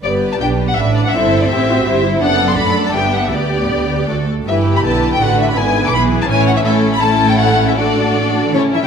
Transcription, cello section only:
\new Staff \with { instrumentName = "Cello section" } { \clef bass \time 3/4 \key g \major \tempo 4 = 164 << { g,4 b,4 a,4 | g,4 a,4 g,4 | fis,4 fis4 g,4 | d,4 d4 d,4 |
\key d \major g,4 b,4 a,4 | gis,4 b,4 a,4 | a,2.~ | a,4 r4 cis8 e16 g16 | } \\ { r2. | r2. | r2. | r2. |
r2. | r2. | r2. | r4 a,8. e16 d8. cis16 | } >> }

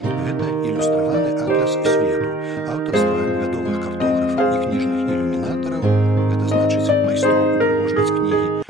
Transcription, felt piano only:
\new Staff \with { instrumentName = "Felt piano" } { \time 4/4 \key c \minor \tempo 4 = 83 << { r4 ees''8 d''8 c''8 bes'4. | c''4. ees''8 f''4. r8 | r4 ees''8 d''8 c''8 bes'8 aes'8 aes'8 | } \\ { r2 <ees' g'>8 <ees' g'>4. | <f' aes'>2 <aes' c''>2 | r2 <ees' aes'>2 | } >> }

